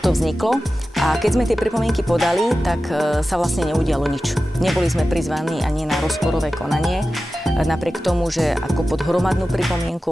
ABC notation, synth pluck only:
X:1
M:4/4
L:1/16
Q:"Swing 16ths" 1/4=97
K:Ebmix
V:1 name="Synth pluck"
z6 f f6- f a b- | b8- b3 z4 z | z6 d e f3 g a3 f | g8 z8 |]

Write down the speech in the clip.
to vzniklo. A keď sme tie pripomienky podali, tak e, sa vlastne neudialo nič. Neboli sme prizvaní ani na rozporové konanie, e, napriek tomu, že ako pod hromadnú pripomienku